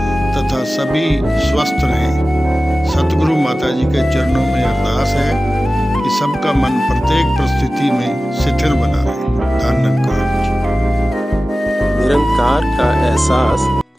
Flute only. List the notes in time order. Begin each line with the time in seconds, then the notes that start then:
Already playing: G#5
0.55 D#5
1.23 E5
1.57 F#5
2.25 F#5
2.88 B5
2.93 A5
3.28 F#5
3.96 E5
4.29 F5
4.96 F5
5.32 G5
5.65 A5
5.95 C6
6.00 B5
6.34 G5
6.69 A5
7.02 A#5
7.36 G5
7.70 G5
8.06 F5
9.44 E5
9.97 G#5
10.10 G5
10.65 F5
11.12 D#5
11.47 D#5
12.14 B5
12.60 A5
13.17 C6
13.50 B5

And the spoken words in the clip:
तथा सभी स्वस्थ रहें। सतगुरु माता जी के चरणों में अरदास है। कि सबका मन प्रत्येक परिस्थिति में स्थिर बना रहे। धन निरंकार जी। निरंकार का एहसास